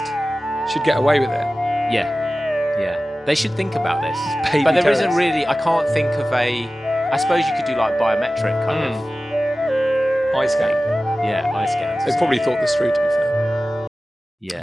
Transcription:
Already playing: tanpura D2 A2 D3
0.07 bansuri G5
0.29 tanpura D2
0.41 bansuri A5
0.91 tanpura A2
1.09 bansuri G5
1.29 bansuri F5
1.54 tanpura D3, bansuri F5
1.98 bansuri F5
2.09 bansuri E5
2.14 tanpura D3
2.39 bansuri D5
2.76 tanpura D2
3.38 tanpura A2
3.73 bansuri F5
3.84 bansuri G5
4.01 tanpura D3, bansuri A5
4.14 bansuri B5
4.27 bansuri A5
4.39 bansuri G5
4.51 bansuri A5
4.61 tanpura D3, bansuri G5
4.73 bansuri F5
4.85 bansuri E5
5.00 bansuri G5
5.25 tanpura D2
5.31 bansuri F5
5.46 bansuri E5
5.65 bansuri D5
5.87 tanpura A2
6.49 tanpura D3
6.84 bansuri E5
7.09 tanpura D3, bansuri G5
7.51 bansuri F5
7.62 bansuri E5
7.74 tanpura D2
7.87 bansuri D5
8.22 bansuri E5
8.37 tanpura A2
8.98 tanpura D3
9.31 bansuri D5
9.56 bansuri E5
9.61 tanpura D3
9.68 bansuri C5
10.22 tanpura D2
10.35 bansuri D5
10.84 tanpura A2
10.89 bansuri E5
11.04 bansuri G5
11.17 bansuri F5
11.28 bansuri E5 F5
11.43 tanpura D3, bansuri F5
11.51 bansuri G5 A5
11.66 bansuri F5
11.81 bansuri E5
11.97 bansuri G5
12.08 tanpura D3, bansuri F5
12.37 bansuri E5
12.53 bansuri D5
12.69 tanpura D2
13.31 tanpura A2

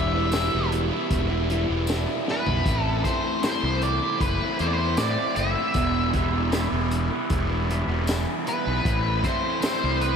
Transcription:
Already playing: fingered electric bass E1, overdriven electric guitar E2 B2 E3 G3 B3 E4, lead electric guitar E5
0.13 overdriven electric guitar E3 G3 B3 E4
0.32 overdriven electric guitar E2 B2 E3 G3 B3 E4, snare, closed hi-hat, tambourine
0.52 fingered electric bass E1, overdriven electric guitar E3 G3 B3 E4
0.72 closed hi-hat
0.90 overdriven electric guitar E3 G3 B3 E4
1.11 fingered electric bass E1, kick, closed hi-hat
1.29 overdriven electric guitar E3 G3 B3 E4
1.49 overdriven electric guitar E3 G3 B3 E4, closed hi-hat
1.67 fingered electric bass E1, overdriven electric guitar E3 G3 B3 E4
1.87 overdriven electric guitar E2 B2 E3 G3 B3 E4, snare, closed hi-hat, tambourine
2.26 overdriven electric guitar E3 G3 B3 E4, snare
2.31 lead electric guitar B4
2.47 fingered electric bass B1, overdriven electric guitar E3 G3 B3 E4, floor tom
2.66 fingered electric bass A1, overdriven electric guitar A2 E3 A3 C4 E4, kick, closed hi-hat
2.83 lead electric guitar A4
3.04 overdriven electric guitar E3 A3 C4 E4, lead electric guitar C5, kick, snare, closed hi-hat
3.24 overdriven electric guitar A3 C4 E4
3.43 overdriven electric guitar A2 E3 A3 C4 E4, lead electric guitar C5, snare, closed hi-hat, tambourine
3.63 fingered electric bass C2, overdriven electric guitar A3 C4 E4
3.82 lead electric guitar D5, closed hi-hat
4.02 overdriven electric guitar A3 C4 E4
4.21 fingered electric bass F#1, lead electric guitar B4, kick, closed hi-hat
4.42 overdriven electric guitar A3 C4 E4
4.59 fingered electric bass E2, overdriven electric guitar E3 A3 C4 E4, lead electric guitar C5, closed hi-hat
4.66 lead electric guitar D5
4.73 lead electric guitar C5
4.78 overdriven electric guitar A3 C4 E4
4.95 overdriven electric guitar A2 E3 A3 C4 E4, fingered electric bass A2, lead electric guitar D5, snare, closed hi-hat, tambourine
5.35 fingered electric bass F#1, overdriven electric guitar E3 A3 C4 E4, lead electric guitar E5, closed hi-hat
5.55 overdriven electric guitar A3 C4 E4
5.73 fingered electric bass E1, overdriven electric guitar E2 B2 E3 G3 B3 E4, kick, closed hi-hat
6.12 overdriven electric guitar E3 G3 B3 E4, kick, closed hi-hat
6.32 overdriven electric guitar E3 G3 B3 E4
6.51 overdriven electric guitar E2 B2 E3 G3 B3 E4, snare, closed hi-hat, tambourine
6.71 fingered electric bass E1, overdriven electric guitar E3 G3 B3 E4
6.91 closed hi-hat
7.10 overdriven electric guitar E3 G3 B3 E4
7.30 fingered electric bass E1, kick, closed hi-hat
7.49 overdriven electric guitar E3 G3 B3 E4
7.69 overdriven electric guitar E3 G3 B3 E4, closed hi-hat
7.87 fingered electric bass E1, overdriven electric guitar G3 B3 E4
7.92 overdriven electric guitar E3
8.07 overdriven electric guitar E2 B2 E3 G3 B3 E4, snare, closed hi-hat, tambourine
8.46 overdriven electric guitar E3 G3 B3 E4, lead electric guitar B4, closed hi-hat
8.66 fingered electric bass B1, overdriven electric guitar E3 G3 B3 E4
8.84 fingered electric bass A1, overdriven electric guitar A2 E3 A3 C4 E4, kick, closed hi-hat
9.24 overdriven electric guitar E3 A3 C4 E4, lead electric guitar C5, kick, snare, closed hi-hat
9.43 overdriven electric guitar A3 C4 E4
9.61 overdriven electric guitar A2 E3 A3 C4, lead electric guitar C5, snare, closed hi-hat, tambourine
9.66 overdriven electric guitar E4
9.83 fingered electric bass C2, overdriven electric guitar A3 C4 E4
10.01 lead electric guitar B4, closed hi-hat

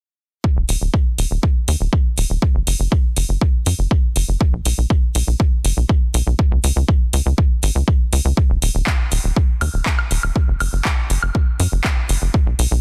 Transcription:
0.44 kick
0.56 analog synth bass D#1
0.69 analog synth bass D#1, open hi-hat
0.81 analog synth bass D#1
0.94 kick
1.18 analog synth bass D#1, open hi-hat
1.31 analog synth bass D#1
1.43 kick
1.68 analog synth bass D#2, open hi-hat
1.80 analog synth bass D#1
1.93 kick
2.18 analog synth bass D#1, open hi-hat
2.30 analog synth bass D#1
2.42 kick
2.55 analog synth bass F#1
2.67 analog synth bass F#1, open hi-hat
2.80 analog synth bass F#1
2.92 kick
3.16 analog synth bass F#1, open hi-hat
3.29 analog synth bass F#1
3.41 kick
3.66 analog synth bass F#2, open hi-hat
3.79 analog synth bass F#1
3.91 kick
4.16 analog synth bass F#1, open hi-hat
4.28 analog synth bass F#1
4.41 kick
4.53 analog synth bass B1
4.65 analog synth bass B1, open hi-hat
4.78 analog synth bass B1
4.90 kick
5.15 analog synth bass B1, open hi-hat
5.27 analog synth bass B1
5.40 kick
5.64 analog synth bass F#1, open hi-hat
5.77 analog synth bass B1
5.89 kick
6.14 analog synth bass B1, open hi-hat
6.27 analog synth bass B1
6.39 kick
6.51 analog synth bass C#2
6.64 analog synth bass C#2, open hi-hat
6.76 analog synth bass C#2
6.88 kick
7.13 analog synth bass C#2, open hi-hat
7.26 analog synth bass C#2
7.38 kick
7.63 analog synth bass G#1, open hi-hat
7.75 analog synth bass C#2
7.88 kick
8.13 analog synth bass C#2, open hi-hat
8.25 analog synth bass C#2
8.37 kick
8.50 analog synth bass D#1
8.62 analog synth bass D#1, open hi-hat
8.75 analog synth bass D#1
8.87 kick, clap
9.12 analog synth bass D#1, open hi-hat
9.24 analog synth bass D#1
9.36 kick
9.61 analog synth bass D#2, open hi-hat, high woodblock
9.74 analog synth bass D#1
9.86 kick, clap
9.99 high woodblock
10.11 analog synth bass D#1, open hi-hat
10.23 analog synth bass D#1, high woodblock
10.36 kick
10.48 analog synth bass F#1
10.60 analog synth bass F#1, open hi-hat, high woodblock
10.73 analog synth bass F#1
10.85 kick, clap
11.10 analog synth bass F#1, open hi-hat
11.22 analog synth bass F#1, high woodblock
11.35 kick
11.60 analog synth bass F#2, open hi-hat
11.72 analog synth bass F#1
11.84 kick, clap
12.09 analog synth bass F#1, open hi-hat
12.22 analog synth bass F#1
12.34 kick
12.46 analog synth bass B1
12.59 analog synth bass B1, open hi-hat
12.71 analog synth bass B1

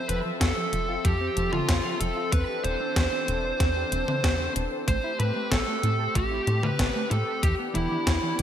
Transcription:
Already playing: analog synth pad F3 C4 A4 E5
0.09 analog synth bass F1, clean electric guitar F3, lead electric guitar B4, closed hi-hat
0.25 clean electric guitar F3
0.41 analog synth bass F2, clean electric guitar F4, lead electric guitar A4, kick, snare, closed hi-hat
0.57 clean electric guitar F3
0.73 analog synth bass F1, clean electric guitar F3, closed hi-hat
0.89 clean electric guitar F4
1.05 analog synth bass F2, clean electric guitar F3, lead electric guitar G4, kick, closed hi-hat
1.21 clean electric guitar C4
1.37 analog synth bass F1, clean electric guitar F3, closed hi-hat
1.53 clean electric guitar F3, lead electric guitar F4, mid tom
1.69 analog synth bass F2, clean electric guitar F4, kick, snare, closed hi-hat
1.85 clean electric guitar F3
2.01 analog synth bass F1, clean electric guitar F3, lead electric guitar A4, closed hi-hat
2.17 clean electric guitar F4
2.32 analog synth bass E2, analog synth pad E3 D4, clean electric guitar C4, lead electric guitar B4, kick, closed hi-hat
2.49 clean electric guitar G4
2.64 analog synth bass E1, clean electric guitar C4, lead electric guitar C5, closed hi-hat
2.80 clean electric guitar C4
2.96 analog synth bass E2, clean electric guitar C5, kick, snare, closed hi-hat
3.12 clean electric guitar C4
3.28 analog synth bass E1, clean electric guitar C4, closed hi-hat
3.44 clean electric guitar C5
3.60 analog synth bass E2, clean electric guitar C4, kick, snare, closed hi-hat
3.76 clean electric guitar G4
3.92 analog synth bass E1, clean electric guitar C4, closed hi-hat
4.08 clean electric guitar C4, mid tom
4.24 analog synth bass E2, clean electric guitar C5, kick, snare, closed hi-hat
4.40 clean electric guitar C4
4.56 analog synth bass E1, clean electric guitar C4, closed hi-hat
4.72 clean electric guitar C5
4.88 analog synth bass A1, analog synth pad A3 C4 G4, clean electric guitar A3, lead electric guitar C5, kick, closed hi-hat
5.04 clean electric guitar E4
5.20 analog synth bass A2, clean electric guitar A3, lead electric guitar B4, closed hi-hat
5.36 clean electric guitar A3
5.52 analog synth bass A1, lead electric guitar A4, clean electric guitar A4, kick, snare, closed hi-hat
5.68 clean electric guitar A3
5.83 analog synth bass A2, clean electric guitar A3, closed hi-hat
6.00 clean electric guitar A4
6.15 analog synth bass A1, clean electric guitar A3, lead electric guitar G4, kick, closed hi-hat
6.31 clean electric guitar E4
6.47 analog synth bass A2, clean electric guitar A3, closed hi-hat
6.63 clean electric guitar A3, lead electric guitar B4, mid tom
6.79 analog synth bass A1, clean electric guitar A4, kick, snare, closed hi-hat
6.95 clean electric guitar A3
7.11 analog synth bass A2, clean electric guitar A3, lead electric guitar A4, closed hi-hat
7.27 clean electric guitar A4
7.43 analog synth bass E2, analog synth pad E3 B3 D4, clean electric guitar E3, lead electric guitar G4, kick, closed hi-hat
7.59 clean electric guitar B3
7.75 analog synth bass E1, clean electric guitar E3, lead electric guitar E4, closed hi-hat
7.91 clean electric guitar E3
8.07 analog synth bass E2, clean electric guitar E4, kick, snare, closed hi-hat
8.23 clean electric guitar E3
8.39 analog synth bass E1, clean electric guitar E3, closed hi-hat

